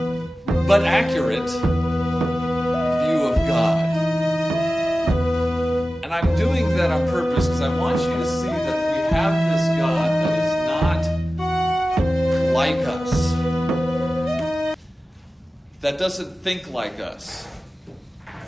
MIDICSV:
0, 0, Header, 1, 6, 480
1, 0, Start_track
1, 0, Tempo, 1147228
1, 688, Time_signature, 10, 3, 24, 8
1, 6168, End_track
2, 0, Start_track
2, 0, Title_t, "Violin section"
2, 0, Program_c, 0, 48
2, 0, Note_on_c, 0, 71, 87
2, 94, Note_off_c, 0, 71, 0
2, 203, Note_on_c, 0, 72, 79
2, 549, Note_off_c, 0, 72, 0
2, 565, Note_on_c, 0, 71, 72
2, 1401, Note_on_c, 0, 76, 87
2, 1406, Note_off_c, 0, 71, 0
2, 1627, Note_off_c, 0, 76, 0
2, 1645, Note_on_c, 0, 75, 82
2, 2127, Note_off_c, 0, 75, 0
2, 2137, Note_on_c, 0, 71, 81
2, 2500, Note_off_c, 0, 71, 0
2, 2618, Note_on_c, 0, 72, 78
2, 2956, Note_off_c, 0, 72, 0
2, 2973, Note_on_c, 0, 71, 80
2, 3570, Note_off_c, 0, 71, 0
2, 3578, Note_on_c, 0, 75, 70
2, 3796, Note_off_c, 0, 75, 0
2, 3812, Note_on_c, 0, 76, 85
2, 4167, Note_on_c, 0, 75, 79
2, 4170, Note_off_c, 0, 76, 0
2, 4656, Note_off_c, 0, 75, 0
2, 4767, Note_on_c, 0, 78, 75
2, 4964, Note_off_c, 0, 78, 0
2, 4983, Note_on_c, 0, 75, 54
2, 5010, Note_off_c, 0, 75, 0
2, 5016, Note_on_c, 0, 72, 80
2, 5370, Note_on_c, 0, 71, 74
2, 5373, Note_off_c, 0, 72, 0
2, 5953, Note_off_c, 0, 71, 0
2, 5972, Note_on_c, 0, 75, 64
2, 6027, Note_off_c, 0, 75, 0
2, 6032, Note_on_c, 0, 75, 72
2, 6168, Note_off_c, 0, 75, 0
2, 6168, End_track
3, 0, Start_track
3, 0, Title_t, "Ocarina"
3, 0, Program_c, 1, 79
3, 0, Note_on_c, 1, 71, 94
3, 98, Note_off_c, 1, 71, 0
3, 208, Note_on_c, 1, 72, 89
3, 551, Note_off_c, 1, 72, 0
3, 566, Note_on_c, 1, 71, 73
3, 596, Note_off_c, 1, 71, 0
3, 605, Note_on_c, 1, 71, 49
3, 631, Note_off_c, 1, 71, 0
3, 637, Note_on_c, 1, 71, 58
3, 663, Note_off_c, 1, 71, 0
3, 668, Note_on_c, 1, 71, 47
3, 694, Note_off_c, 1, 71, 0
3, 699, Note_on_c, 1, 71, 63
3, 725, Note_off_c, 1, 71, 0
3, 733, Note_on_c, 1, 71, 49
3, 758, Note_off_c, 1, 71, 0
3, 765, Note_on_c, 1, 71, 56
3, 789, Note_off_c, 1, 71, 0
3, 796, Note_on_c, 1, 71, 52
3, 821, Note_off_c, 1, 71, 0
3, 830, Note_on_c, 1, 71, 55
3, 852, Note_off_c, 1, 71, 0
3, 854, Note_on_c, 1, 71, 47
3, 881, Note_off_c, 1, 71, 0
3, 886, Note_on_c, 1, 71, 59
3, 912, Note_off_c, 1, 71, 0
3, 923, Note_on_c, 1, 71, 47
3, 946, Note_off_c, 1, 71, 0
3, 950, Note_on_c, 1, 71, 52
3, 973, Note_off_c, 1, 71, 0
3, 975, Note_on_c, 1, 71, 49
3, 1003, Note_off_c, 1, 71, 0
3, 1008, Note_on_c, 1, 71, 57
3, 1031, Note_off_c, 1, 71, 0
3, 1034, Note_on_c, 1, 71, 54
3, 1064, Note_off_c, 1, 71, 0
3, 1066, Note_on_c, 1, 71, 64
3, 1095, Note_off_c, 1, 71, 0
3, 1103, Note_on_c, 1, 71, 66
3, 1147, Note_on_c, 1, 76, 61
3, 1153, Note_off_c, 1, 71, 0
3, 1178, Note_on_c, 1, 75, 97
3, 1185, Note_off_c, 1, 76, 0
3, 1418, Note_on_c, 1, 76, 95
3, 1424, Note_off_c, 1, 75, 0
3, 1621, Note_off_c, 1, 76, 0
3, 1621, Note_on_c, 1, 76, 55
3, 1657, Note_on_c, 1, 75, 78
3, 1663, Note_off_c, 1, 76, 0
3, 1895, Note_on_c, 1, 76, 91
3, 1902, Note_off_c, 1, 75, 0
3, 2137, Note_on_c, 1, 71, 86
3, 2143, Note_off_c, 1, 76, 0
3, 2500, Note_off_c, 1, 71, 0
3, 2616, Note_on_c, 1, 72, 90
3, 2981, Note_on_c, 1, 71, 89
3, 2987, Note_off_c, 1, 72, 0
3, 3548, Note_on_c, 1, 76, 62
3, 3554, Note_off_c, 1, 71, 0
3, 3582, Note_on_c, 1, 75, 84
3, 3589, Note_off_c, 1, 76, 0
3, 3818, Note_on_c, 1, 76, 98
3, 3824, Note_off_c, 1, 75, 0
3, 4139, Note_on_c, 1, 72, 58
3, 4145, Note_off_c, 1, 76, 0
3, 4173, Note_on_c, 1, 75, 88
3, 4179, Note_off_c, 1, 72, 0
3, 4658, Note_off_c, 1, 75, 0
3, 4773, Note_on_c, 1, 78, 90
3, 5015, Note_on_c, 1, 72, 91
3, 5021, Note_off_c, 1, 78, 0
3, 5372, Note_off_c, 1, 72, 0
3, 5382, Note_on_c, 1, 71, 71
3, 5403, Note_off_c, 1, 71, 0
3, 5406, Note_on_c, 1, 71, 50
3, 5432, Note_off_c, 1, 71, 0
3, 5436, Note_on_c, 1, 71, 51
3, 5456, Note_off_c, 1, 71, 0
3, 5459, Note_on_c, 1, 71, 44
3, 5490, Note_off_c, 1, 71, 0
3, 5497, Note_on_c, 1, 71, 50
3, 5525, Note_off_c, 1, 71, 0
3, 5533, Note_on_c, 1, 71, 47
3, 5558, Note_off_c, 1, 71, 0
3, 5561, Note_on_c, 1, 71, 56
3, 5588, Note_off_c, 1, 71, 0
3, 5592, Note_on_c, 1, 71, 48
3, 5619, Note_off_c, 1, 71, 0
3, 5622, Note_on_c, 1, 71, 54
3, 5649, Note_off_c, 1, 71, 0
3, 5657, Note_on_c, 1, 71, 55
3, 5683, Note_off_c, 1, 71, 0
3, 5730, Note_on_c, 1, 72, 69
3, 5756, Note_off_c, 1, 72, 0
3, 5759, Note_on_c, 1, 72, 56
3, 5789, Note_off_c, 1, 72, 0
3, 5798, Note_on_c, 1, 72, 64
3, 5824, Note_off_c, 1, 72, 0
3, 5827, Note_on_c, 1, 72, 51
3, 5853, Note_off_c, 1, 72, 0
3, 5856, Note_on_c, 1, 72, 59
3, 5884, Note_off_c, 1, 72, 0
3, 5895, Note_on_c, 1, 72, 53
3, 5916, Note_off_c, 1, 72, 0
3, 5918, Note_on_c, 1, 72, 70
3, 5973, Note_on_c, 1, 75, 85
3, 5979, Note_off_c, 1, 72, 0
3, 5998, Note_on_c, 1, 76, 69
3, 6004, Note_off_c, 1, 75, 0
3, 6031, Note_on_c, 1, 75, 89
3, 6038, Note_off_c, 1, 76, 0
3, 6168, Note_off_c, 1, 75, 0
3, 6168, End_track
4, 0, Start_track
4, 0, Title_t, "Clarinet"
4, 0, Program_c, 2, 71
4, 0, Note_on_c, 2, 59, 76
4, 75, Note_off_c, 2, 59, 0
4, 192, Note_on_c, 2, 60, 67
4, 233, Note_on_c, 2, 59, 60
4, 239, Note_off_c, 2, 60, 0
4, 260, Note_on_c, 2, 60, 66
4, 267, Note_off_c, 2, 59, 0
4, 567, Note_on_c, 2, 59, 81
4, 573, Note_off_c, 2, 60, 0
4, 1405, Note_on_c, 2, 64, 66
4, 1411, Note_off_c, 2, 59, 0
4, 1646, Note_on_c, 2, 63, 67
4, 1652, Note_off_c, 2, 64, 0
4, 1886, Note_on_c, 2, 64, 71
4, 1892, Note_off_c, 2, 63, 0
4, 2118, Note_on_c, 2, 59, 72
4, 2125, Note_off_c, 2, 64, 0
4, 2491, Note_off_c, 2, 59, 0
4, 2608, Note_on_c, 2, 60, 59
4, 2641, Note_on_c, 2, 63, 55
4, 2647, Note_off_c, 2, 60, 0
4, 2678, Note_on_c, 2, 60, 59
4, 2685, Note_off_c, 2, 63, 0
4, 2712, Note_on_c, 2, 63, 59
4, 2718, Note_off_c, 2, 60, 0
4, 2738, Note_on_c, 2, 60, 64
4, 2744, Note_off_c, 2, 63, 0
4, 2772, Note_on_c, 2, 63, 56
4, 2778, Note_off_c, 2, 60, 0
4, 2804, Note_on_c, 2, 60, 62
4, 2810, Note_off_c, 2, 63, 0
4, 2845, Note_on_c, 2, 63, 60
4, 2851, Note_off_c, 2, 60, 0
4, 2878, Note_on_c, 2, 60, 65
4, 2884, Note_off_c, 2, 63, 0
4, 2960, Note_on_c, 2, 59, 76
4, 2967, Note_off_c, 2, 60, 0
4, 3565, Note_on_c, 2, 63, 72
4, 3571, Note_off_c, 2, 59, 0
4, 3592, Note_on_c, 2, 64, 60
4, 3598, Note_off_c, 2, 63, 0
4, 3621, Note_on_c, 2, 63, 75
4, 3627, Note_off_c, 2, 64, 0
4, 3805, Note_on_c, 2, 64, 76
4, 3811, Note_off_c, 2, 63, 0
4, 4168, Note_on_c, 2, 63, 74
4, 4174, Note_off_c, 2, 64, 0
4, 4199, Note_on_c, 2, 60, 62
4, 4206, Note_off_c, 2, 63, 0
4, 4221, Note_on_c, 2, 63, 77
4, 4227, Note_off_c, 2, 60, 0
4, 4653, Note_off_c, 2, 63, 0
4, 4766, Note_on_c, 2, 66, 74
4, 5012, Note_on_c, 2, 60, 72
4, 5018, Note_off_c, 2, 66, 0
4, 5339, Note_off_c, 2, 60, 0
4, 5339, Note_on_c, 2, 60, 47
4, 5369, Note_on_c, 2, 59, 68
4, 5375, Note_off_c, 2, 60, 0
4, 6027, Note_on_c, 2, 63, 75
4, 6033, Note_off_c, 2, 59, 0
4, 6168, Note_off_c, 2, 63, 0
4, 6168, End_track
5, 0, Start_track
5, 0, Title_t, "Upright bass"
5, 0, Program_c, 3, 32
5, 0, Note_on_c, 3, 40, 82
5, 95, Note_off_c, 3, 40, 0
5, 212, Note_on_c, 3, 40, 75
5, 574, Note_off_c, 3, 40, 0
5, 687, Note_on_c, 3, 40, 82
5, 1233, Note_off_c, 3, 40, 0
5, 1407, Note_on_c, 3, 52, 77
5, 1953, Note_off_c, 3, 52, 0
5, 2132, Note_on_c, 3, 40, 77
5, 2494, Note_off_c, 3, 40, 0
5, 2609, Note_on_c, 3, 40, 84
5, 2973, Note_off_c, 3, 40, 0
5, 3090, Note_on_c, 3, 40, 83
5, 3636, Note_off_c, 3, 40, 0
5, 3813, Note_on_c, 3, 52, 87
5, 4358, Note_off_c, 3, 52, 0
5, 4527, Note_on_c, 3, 40, 84
5, 4892, Note_off_c, 3, 40, 0
5, 5011, Note_on_c, 3, 40, 71
5, 5375, Note_off_c, 3, 40, 0
5, 5491, Note_on_c, 3, 40, 93
5, 6037, Note_off_c, 3, 40, 0
5, 6168, End_track
6, 0, Start_track
6, 0, Title_t, "Frame drum"
6, 202, Note_on_c, 9, 64, 71
6, 244, Note_off_c, 9, 64, 0
6, 682, Note_on_c, 9, 64, 69
6, 724, Note_off_c, 9, 64, 0
6, 924, Note_on_c, 9, 64, 67
6, 966, Note_off_c, 9, 64, 0
6, 1883, Note_on_c, 9, 64, 60
6, 1925, Note_off_c, 9, 64, 0
6, 2122, Note_on_c, 9, 64, 78
6, 2164, Note_off_c, 9, 64, 0
6, 2605, Note_on_c, 9, 64, 67
6, 2647, Note_off_c, 9, 64, 0
6, 3083, Note_on_c, 9, 64, 78
6, 3125, Note_off_c, 9, 64, 0
6, 3325, Note_on_c, 9, 64, 61
6, 3367, Note_off_c, 9, 64, 0
6, 4289, Note_on_c, 9, 64, 58
6, 4331, Note_off_c, 9, 64, 0
6, 4525, Note_on_c, 9, 64, 79
6, 4567, Note_off_c, 9, 64, 0
6, 5008, Note_on_c, 9, 64, 69
6, 5050, Note_off_c, 9, 64, 0
6, 5489, Note_on_c, 9, 64, 74
6, 5530, Note_off_c, 9, 64, 0
6, 5728, Note_on_c, 9, 64, 72
6, 5770, Note_off_c, 9, 64, 0
6, 6168, End_track
0, 0, End_of_file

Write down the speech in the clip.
but accurate view of God. And I'm doing that on purpose because I want you to see that we have this God that is not like us, that doesn't think like us